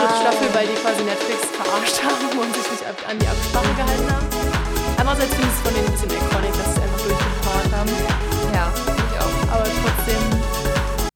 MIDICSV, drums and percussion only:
0, 0, Header, 1, 2, 480
1, 0, Start_track
1, 0, Key_signature, 3, "minor"
1, 0, Tempo, 444444
1, 1541, Time_signature, 4, 2, 24, 8
1, 11983, End_track
2, 0, Start_track
2, 0, Title_t, "Drums"
2, 101, Note_on_c, 9, 36, 110
2, 101, Note_on_c, 9, 38, 94
2, 101, Note_on_c, 9, 42, 81
2, 209, Note_off_c, 9, 36, 0
2, 209, Note_off_c, 9, 38, 0
2, 209, Note_off_c, 9, 42, 0
2, 221, Note_on_c, 9, 38, 84
2, 221, Note_on_c, 9, 42, 53
2, 329, Note_off_c, 9, 38, 0
2, 329, Note_off_c, 9, 42, 0
2, 341, Note_on_c, 9, 38, 97
2, 341, Note_on_c, 9, 46, 102
2, 449, Note_off_c, 9, 38, 0
2, 449, Note_off_c, 9, 46, 0
2, 461, Note_on_c, 9, 38, 86
2, 461, Note_on_c, 9, 42, 53
2, 569, Note_off_c, 9, 38, 0
2, 569, Note_off_c, 9, 42, 0
2, 582, Note_on_c, 9, 36, 112
2, 582, Note_on_c, 9, 38, 91
2, 582, Note_on_c, 9, 42, 79
2, 690, Note_off_c, 9, 36, 0
2, 690, Note_off_c, 9, 38, 0
2, 690, Note_off_c, 9, 42, 0
2, 702, Note_on_c, 9, 38, 83
2, 702, Note_on_c, 9, 42, 55
2, 810, Note_off_c, 9, 38, 0
2, 810, Note_off_c, 9, 42, 0
2, 822, Note_on_c, 9, 38, 93
2, 822, Note_on_c, 9, 46, 98
2, 930, Note_off_c, 9, 38, 0
2, 930, Note_off_c, 9, 46, 0
2, 942, Note_on_c, 9, 38, 90
2, 942, Note_on_c, 9, 42, 54
2, 1050, Note_off_c, 9, 38, 0
2, 1050, Note_off_c, 9, 42, 0
2, 1062, Note_on_c, 9, 36, 113
2, 1062, Note_on_c, 9, 38, 100
2, 1062, Note_on_c, 9, 42, 82
2, 1170, Note_off_c, 9, 36, 0
2, 1170, Note_off_c, 9, 38, 0
2, 1170, Note_off_c, 9, 42, 0
2, 1182, Note_on_c, 9, 38, 88
2, 1182, Note_on_c, 9, 42, 55
2, 1290, Note_off_c, 9, 38, 0
2, 1290, Note_off_c, 9, 42, 0
2, 1302, Note_on_c, 9, 38, 100
2, 1302, Note_on_c, 9, 46, 98
2, 1410, Note_off_c, 9, 38, 0
2, 1410, Note_off_c, 9, 46, 0
2, 1422, Note_on_c, 9, 38, 87
2, 1422, Note_on_c, 9, 42, 54
2, 1530, Note_off_c, 9, 38, 0
2, 1530, Note_off_c, 9, 42, 0
2, 1542, Note_on_c, 9, 36, 115
2, 1542, Note_on_c, 9, 38, 97
2, 1542, Note_on_c, 9, 42, 81
2, 1650, Note_off_c, 9, 36, 0
2, 1650, Note_off_c, 9, 38, 0
2, 1650, Note_off_c, 9, 42, 0
2, 1662, Note_on_c, 9, 38, 86
2, 1662, Note_on_c, 9, 42, 53
2, 1770, Note_off_c, 9, 38, 0
2, 1770, Note_off_c, 9, 42, 0
2, 1782, Note_on_c, 9, 38, 107
2, 1782, Note_on_c, 9, 46, 107
2, 1890, Note_off_c, 9, 38, 0
2, 1890, Note_off_c, 9, 46, 0
2, 1902, Note_on_c, 9, 38, 92
2, 1902, Note_on_c, 9, 42, 54
2, 2010, Note_off_c, 9, 38, 0
2, 2010, Note_off_c, 9, 42, 0
2, 2021, Note_on_c, 9, 36, 117
2, 2022, Note_on_c, 9, 38, 105
2, 2022, Note_on_c, 9, 42, 83
2, 2129, Note_off_c, 9, 36, 0
2, 2130, Note_off_c, 9, 38, 0
2, 2130, Note_off_c, 9, 42, 0
2, 2142, Note_on_c, 9, 38, 91
2, 2142, Note_on_c, 9, 42, 55
2, 2250, Note_off_c, 9, 38, 0
2, 2250, Note_off_c, 9, 42, 0
2, 2261, Note_on_c, 9, 38, 110
2, 2261, Note_on_c, 9, 46, 109
2, 2369, Note_off_c, 9, 38, 0
2, 2369, Note_off_c, 9, 46, 0
2, 2382, Note_on_c, 9, 38, 94
2, 2382, Note_on_c, 9, 42, 57
2, 2490, Note_off_c, 9, 38, 0
2, 2490, Note_off_c, 9, 42, 0
2, 2501, Note_on_c, 9, 36, 113
2, 2501, Note_on_c, 9, 38, 107
2, 2501, Note_on_c, 9, 42, 81
2, 2609, Note_off_c, 9, 36, 0
2, 2609, Note_off_c, 9, 38, 0
2, 2609, Note_off_c, 9, 42, 0
2, 2622, Note_on_c, 9, 38, 94
2, 2622, Note_on_c, 9, 42, 56
2, 2730, Note_off_c, 9, 38, 0
2, 2730, Note_off_c, 9, 42, 0
2, 2741, Note_on_c, 9, 38, 102
2, 2741, Note_on_c, 9, 46, 101
2, 2849, Note_off_c, 9, 38, 0
2, 2849, Note_off_c, 9, 46, 0
2, 2861, Note_on_c, 9, 38, 100
2, 2969, Note_off_c, 9, 38, 0
2, 3221, Note_on_c, 9, 38, 64
2, 3329, Note_off_c, 9, 38, 0
2, 3340, Note_on_c, 9, 38, 74
2, 3448, Note_off_c, 9, 38, 0
2, 3460, Note_on_c, 9, 42, 93
2, 3460, Note_on_c, 9, 49, 100
2, 3461, Note_on_c, 9, 36, 118
2, 3461, Note_on_c, 9, 82, 42
2, 3568, Note_off_c, 9, 42, 0
2, 3568, Note_off_c, 9, 49, 0
2, 3569, Note_off_c, 9, 36, 0
2, 3569, Note_off_c, 9, 82, 0
2, 3581, Note_on_c, 9, 42, 53
2, 3689, Note_off_c, 9, 42, 0
2, 3701, Note_on_c, 9, 46, 110
2, 3701, Note_on_c, 9, 82, 86
2, 3809, Note_off_c, 9, 46, 0
2, 3809, Note_off_c, 9, 82, 0
2, 3821, Note_on_c, 9, 37, 74
2, 3821, Note_on_c, 9, 42, 55
2, 3824, Note_on_c, 9, 82, 57
2, 3929, Note_off_c, 9, 37, 0
2, 3929, Note_off_c, 9, 42, 0
2, 3932, Note_off_c, 9, 82, 0
2, 3941, Note_on_c, 9, 36, 116
2, 3941, Note_on_c, 9, 39, 119
2, 3941, Note_on_c, 9, 42, 95
2, 3941, Note_on_c, 9, 82, 36
2, 4049, Note_off_c, 9, 36, 0
2, 4049, Note_off_c, 9, 39, 0
2, 4049, Note_off_c, 9, 42, 0
2, 4049, Note_off_c, 9, 82, 0
2, 4062, Note_on_c, 9, 42, 54
2, 4170, Note_off_c, 9, 42, 0
2, 4182, Note_on_c, 9, 46, 105
2, 4187, Note_on_c, 9, 82, 90
2, 4290, Note_off_c, 9, 46, 0
2, 4295, Note_off_c, 9, 82, 0
2, 4301, Note_on_c, 9, 42, 56
2, 4304, Note_on_c, 9, 82, 49
2, 4409, Note_off_c, 9, 42, 0
2, 4412, Note_off_c, 9, 82, 0
2, 4419, Note_on_c, 9, 82, 39
2, 4421, Note_on_c, 9, 36, 117
2, 4421, Note_on_c, 9, 42, 94
2, 4527, Note_off_c, 9, 82, 0
2, 4529, Note_off_c, 9, 36, 0
2, 4529, Note_off_c, 9, 42, 0
2, 4542, Note_on_c, 9, 42, 55
2, 4650, Note_off_c, 9, 42, 0
2, 4655, Note_on_c, 9, 82, 86
2, 4662, Note_on_c, 9, 46, 101
2, 4763, Note_off_c, 9, 82, 0
2, 4770, Note_off_c, 9, 46, 0
2, 4779, Note_on_c, 9, 82, 56
2, 4782, Note_on_c, 9, 42, 56
2, 4887, Note_off_c, 9, 82, 0
2, 4890, Note_off_c, 9, 42, 0
2, 4897, Note_on_c, 9, 82, 42
2, 4901, Note_on_c, 9, 36, 115
2, 4902, Note_on_c, 9, 39, 121
2, 4902, Note_on_c, 9, 42, 96
2, 5005, Note_off_c, 9, 82, 0
2, 5009, Note_off_c, 9, 36, 0
2, 5010, Note_off_c, 9, 39, 0
2, 5010, Note_off_c, 9, 42, 0
2, 5023, Note_on_c, 9, 42, 57
2, 5131, Note_off_c, 9, 42, 0
2, 5139, Note_on_c, 9, 82, 98
2, 5142, Note_on_c, 9, 37, 76
2, 5142, Note_on_c, 9, 46, 105
2, 5247, Note_off_c, 9, 82, 0
2, 5250, Note_off_c, 9, 37, 0
2, 5250, Note_off_c, 9, 46, 0
2, 5263, Note_on_c, 9, 42, 53
2, 5266, Note_on_c, 9, 82, 52
2, 5371, Note_off_c, 9, 42, 0
2, 5374, Note_off_c, 9, 82, 0
2, 5374, Note_on_c, 9, 82, 38
2, 5381, Note_on_c, 9, 36, 123
2, 5383, Note_on_c, 9, 42, 94
2, 5482, Note_off_c, 9, 82, 0
2, 5489, Note_off_c, 9, 36, 0
2, 5491, Note_off_c, 9, 42, 0
2, 5502, Note_on_c, 9, 42, 52
2, 5610, Note_off_c, 9, 42, 0
2, 5622, Note_on_c, 9, 46, 113
2, 5623, Note_on_c, 9, 82, 86
2, 5730, Note_off_c, 9, 46, 0
2, 5731, Note_off_c, 9, 82, 0
2, 5742, Note_on_c, 9, 37, 75
2, 5742, Note_on_c, 9, 42, 52
2, 5742, Note_on_c, 9, 82, 55
2, 5850, Note_off_c, 9, 37, 0
2, 5850, Note_off_c, 9, 42, 0
2, 5850, Note_off_c, 9, 82, 0
2, 5861, Note_on_c, 9, 36, 124
2, 5861, Note_on_c, 9, 39, 127
2, 5861, Note_on_c, 9, 42, 95
2, 5870, Note_on_c, 9, 82, 43
2, 5969, Note_off_c, 9, 36, 0
2, 5969, Note_off_c, 9, 39, 0
2, 5969, Note_off_c, 9, 42, 0
2, 5978, Note_off_c, 9, 82, 0
2, 5982, Note_on_c, 9, 42, 54
2, 6090, Note_off_c, 9, 42, 0
2, 6102, Note_on_c, 9, 37, 61
2, 6102, Note_on_c, 9, 46, 109
2, 6107, Note_on_c, 9, 82, 94
2, 6210, Note_off_c, 9, 37, 0
2, 6210, Note_off_c, 9, 46, 0
2, 6215, Note_off_c, 9, 82, 0
2, 6218, Note_on_c, 9, 82, 55
2, 6222, Note_on_c, 9, 42, 55
2, 6326, Note_off_c, 9, 82, 0
2, 6330, Note_off_c, 9, 42, 0
2, 6338, Note_on_c, 9, 82, 37
2, 6341, Note_on_c, 9, 36, 123
2, 6342, Note_on_c, 9, 37, 76
2, 6342, Note_on_c, 9, 42, 92
2, 6446, Note_off_c, 9, 82, 0
2, 6449, Note_off_c, 9, 36, 0
2, 6450, Note_off_c, 9, 37, 0
2, 6450, Note_off_c, 9, 42, 0
2, 6462, Note_on_c, 9, 42, 52
2, 6570, Note_off_c, 9, 42, 0
2, 6581, Note_on_c, 9, 82, 97
2, 6582, Note_on_c, 9, 46, 105
2, 6689, Note_off_c, 9, 82, 0
2, 6690, Note_off_c, 9, 46, 0
2, 6702, Note_on_c, 9, 42, 55
2, 6702, Note_on_c, 9, 82, 52
2, 6810, Note_off_c, 9, 42, 0
2, 6810, Note_off_c, 9, 82, 0
2, 6821, Note_on_c, 9, 36, 116
2, 6822, Note_on_c, 9, 39, 123
2, 6822, Note_on_c, 9, 42, 94
2, 6822, Note_on_c, 9, 82, 44
2, 6929, Note_off_c, 9, 36, 0
2, 6930, Note_off_c, 9, 39, 0
2, 6930, Note_off_c, 9, 42, 0
2, 6930, Note_off_c, 9, 82, 0
2, 6942, Note_on_c, 9, 37, 78
2, 6942, Note_on_c, 9, 42, 55
2, 7050, Note_off_c, 9, 37, 0
2, 7050, Note_off_c, 9, 42, 0
2, 7055, Note_on_c, 9, 82, 96
2, 7062, Note_on_c, 9, 46, 110
2, 7163, Note_off_c, 9, 82, 0
2, 7170, Note_off_c, 9, 46, 0
2, 7182, Note_on_c, 9, 42, 53
2, 7183, Note_on_c, 9, 82, 58
2, 7290, Note_off_c, 9, 42, 0
2, 7291, Note_off_c, 9, 82, 0
2, 7291, Note_on_c, 9, 82, 41
2, 7301, Note_on_c, 9, 36, 124
2, 7301, Note_on_c, 9, 42, 87
2, 7399, Note_off_c, 9, 82, 0
2, 7409, Note_off_c, 9, 36, 0
2, 7409, Note_off_c, 9, 42, 0
2, 7421, Note_on_c, 9, 42, 49
2, 7529, Note_off_c, 9, 42, 0
2, 7541, Note_on_c, 9, 82, 89
2, 7542, Note_on_c, 9, 46, 113
2, 7649, Note_off_c, 9, 82, 0
2, 7650, Note_off_c, 9, 46, 0
2, 7654, Note_on_c, 9, 82, 59
2, 7662, Note_on_c, 9, 37, 78
2, 7662, Note_on_c, 9, 42, 50
2, 7762, Note_off_c, 9, 82, 0
2, 7770, Note_off_c, 9, 37, 0
2, 7770, Note_off_c, 9, 42, 0
2, 7775, Note_on_c, 9, 82, 38
2, 7781, Note_on_c, 9, 36, 124
2, 7781, Note_on_c, 9, 39, 120
2, 7781, Note_on_c, 9, 42, 89
2, 7883, Note_off_c, 9, 82, 0
2, 7889, Note_off_c, 9, 36, 0
2, 7889, Note_off_c, 9, 39, 0
2, 7889, Note_off_c, 9, 42, 0
2, 7901, Note_on_c, 9, 42, 53
2, 8009, Note_off_c, 9, 42, 0
2, 8017, Note_on_c, 9, 82, 97
2, 8021, Note_on_c, 9, 46, 117
2, 8125, Note_off_c, 9, 82, 0
2, 8129, Note_off_c, 9, 46, 0
2, 8141, Note_on_c, 9, 42, 52
2, 8142, Note_on_c, 9, 82, 54
2, 8249, Note_off_c, 9, 42, 0
2, 8250, Note_off_c, 9, 82, 0
2, 8259, Note_on_c, 9, 82, 42
2, 8261, Note_on_c, 9, 36, 125
2, 8262, Note_on_c, 9, 42, 88
2, 8367, Note_off_c, 9, 82, 0
2, 8369, Note_off_c, 9, 36, 0
2, 8370, Note_off_c, 9, 42, 0
2, 8382, Note_on_c, 9, 42, 51
2, 8490, Note_off_c, 9, 42, 0
2, 8498, Note_on_c, 9, 82, 88
2, 8501, Note_on_c, 9, 46, 111
2, 8606, Note_off_c, 9, 82, 0
2, 8609, Note_off_c, 9, 46, 0
2, 8622, Note_on_c, 9, 42, 52
2, 8626, Note_on_c, 9, 82, 59
2, 8730, Note_off_c, 9, 42, 0
2, 8734, Note_off_c, 9, 82, 0
2, 8739, Note_on_c, 9, 82, 41
2, 8741, Note_on_c, 9, 36, 123
2, 8742, Note_on_c, 9, 39, 125
2, 8742, Note_on_c, 9, 42, 89
2, 8847, Note_off_c, 9, 82, 0
2, 8849, Note_off_c, 9, 36, 0
2, 8850, Note_off_c, 9, 39, 0
2, 8850, Note_off_c, 9, 42, 0
2, 8862, Note_on_c, 9, 42, 52
2, 8970, Note_off_c, 9, 42, 0
2, 8982, Note_on_c, 9, 37, 79
2, 8982, Note_on_c, 9, 46, 112
2, 8987, Note_on_c, 9, 82, 96
2, 9090, Note_off_c, 9, 37, 0
2, 9090, Note_off_c, 9, 46, 0
2, 9095, Note_off_c, 9, 82, 0
2, 9099, Note_on_c, 9, 82, 54
2, 9102, Note_on_c, 9, 42, 53
2, 9207, Note_off_c, 9, 82, 0
2, 9210, Note_off_c, 9, 42, 0
2, 9221, Note_on_c, 9, 36, 122
2, 9221, Note_on_c, 9, 42, 88
2, 9226, Note_on_c, 9, 82, 44
2, 9329, Note_off_c, 9, 36, 0
2, 9329, Note_off_c, 9, 42, 0
2, 9334, Note_off_c, 9, 82, 0
2, 9342, Note_on_c, 9, 42, 47
2, 9450, Note_off_c, 9, 42, 0
2, 9456, Note_on_c, 9, 82, 87
2, 9462, Note_on_c, 9, 46, 112
2, 9564, Note_off_c, 9, 82, 0
2, 9570, Note_off_c, 9, 46, 0
2, 9578, Note_on_c, 9, 82, 53
2, 9583, Note_on_c, 9, 37, 80
2, 9583, Note_on_c, 9, 42, 49
2, 9686, Note_off_c, 9, 82, 0
2, 9691, Note_off_c, 9, 37, 0
2, 9691, Note_off_c, 9, 42, 0
2, 9698, Note_on_c, 9, 82, 42
2, 9701, Note_on_c, 9, 36, 124
2, 9702, Note_on_c, 9, 39, 118
2, 9702, Note_on_c, 9, 42, 87
2, 9806, Note_off_c, 9, 82, 0
2, 9809, Note_off_c, 9, 36, 0
2, 9810, Note_off_c, 9, 39, 0
2, 9810, Note_off_c, 9, 42, 0
2, 9822, Note_on_c, 9, 42, 51
2, 9930, Note_off_c, 9, 42, 0
2, 9942, Note_on_c, 9, 37, 64
2, 9942, Note_on_c, 9, 46, 112
2, 9949, Note_on_c, 9, 82, 91
2, 10050, Note_off_c, 9, 37, 0
2, 10050, Note_off_c, 9, 46, 0
2, 10057, Note_off_c, 9, 82, 0
2, 10060, Note_on_c, 9, 82, 52
2, 10061, Note_on_c, 9, 42, 51
2, 10168, Note_off_c, 9, 82, 0
2, 10169, Note_off_c, 9, 42, 0
2, 10180, Note_on_c, 9, 82, 38
2, 10181, Note_on_c, 9, 36, 123
2, 10181, Note_on_c, 9, 37, 82
2, 10181, Note_on_c, 9, 42, 87
2, 10288, Note_off_c, 9, 82, 0
2, 10289, Note_off_c, 9, 36, 0
2, 10289, Note_off_c, 9, 37, 0
2, 10289, Note_off_c, 9, 42, 0
2, 10301, Note_on_c, 9, 42, 49
2, 10409, Note_off_c, 9, 42, 0
2, 10421, Note_on_c, 9, 46, 104
2, 10421, Note_on_c, 9, 82, 97
2, 10529, Note_off_c, 9, 46, 0
2, 10529, Note_off_c, 9, 82, 0
2, 10540, Note_on_c, 9, 82, 59
2, 10541, Note_on_c, 9, 42, 52
2, 10648, Note_off_c, 9, 82, 0
2, 10649, Note_off_c, 9, 42, 0
2, 10661, Note_on_c, 9, 36, 122
2, 10662, Note_on_c, 9, 39, 115
2, 10662, Note_on_c, 9, 42, 88
2, 10663, Note_on_c, 9, 82, 37
2, 10769, Note_off_c, 9, 36, 0
2, 10770, Note_off_c, 9, 39, 0
2, 10770, Note_off_c, 9, 42, 0
2, 10771, Note_off_c, 9, 82, 0
2, 10782, Note_on_c, 9, 37, 82
2, 10782, Note_on_c, 9, 42, 52
2, 10890, Note_off_c, 9, 37, 0
2, 10890, Note_off_c, 9, 42, 0
2, 10897, Note_on_c, 9, 82, 94
2, 10902, Note_on_c, 9, 46, 110
2, 11005, Note_off_c, 9, 82, 0
2, 11010, Note_off_c, 9, 46, 0
2, 11022, Note_on_c, 9, 42, 50
2, 11026, Note_on_c, 9, 82, 55
2, 11130, Note_off_c, 9, 42, 0
2, 11134, Note_off_c, 9, 82, 0
2, 11141, Note_on_c, 9, 36, 119
2, 11142, Note_on_c, 9, 42, 91
2, 11142, Note_on_c, 9, 51, 65
2, 11144, Note_on_c, 9, 82, 37
2, 11249, Note_off_c, 9, 36, 0
2, 11250, Note_off_c, 9, 42, 0
2, 11250, Note_off_c, 9, 51, 0
2, 11252, Note_off_c, 9, 82, 0
2, 11262, Note_on_c, 9, 42, 50
2, 11370, Note_off_c, 9, 42, 0
2, 11374, Note_on_c, 9, 82, 88
2, 11382, Note_on_c, 9, 46, 108
2, 11482, Note_off_c, 9, 82, 0
2, 11490, Note_off_c, 9, 46, 0
2, 11502, Note_on_c, 9, 37, 82
2, 11502, Note_on_c, 9, 42, 50
2, 11503, Note_on_c, 9, 82, 51
2, 11610, Note_off_c, 9, 37, 0
2, 11610, Note_off_c, 9, 42, 0
2, 11611, Note_off_c, 9, 82, 0
2, 11621, Note_on_c, 9, 36, 117
2, 11622, Note_on_c, 9, 39, 110
2, 11622, Note_on_c, 9, 42, 87
2, 11622, Note_on_c, 9, 51, 66
2, 11622, Note_on_c, 9, 82, 37
2, 11729, Note_off_c, 9, 36, 0
2, 11730, Note_off_c, 9, 39, 0
2, 11730, Note_off_c, 9, 42, 0
2, 11730, Note_off_c, 9, 51, 0
2, 11730, Note_off_c, 9, 82, 0
2, 11742, Note_on_c, 9, 42, 50
2, 11850, Note_off_c, 9, 42, 0
2, 11862, Note_on_c, 9, 46, 109
2, 11867, Note_on_c, 9, 82, 99
2, 11970, Note_off_c, 9, 46, 0
2, 11975, Note_off_c, 9, 82, 0
2, 11983, End_track
0, 0, End_of_file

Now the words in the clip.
dritte Staffel, weil die quasi Netflix verarscht haben und sich nicht an die Absprache mhm. gehalten haben. Andererseits finde ich es von denen ein bisschen iconic, dass sie es einfach durchgepowert haben. Ja, finde ich auch. Aber trotzdem,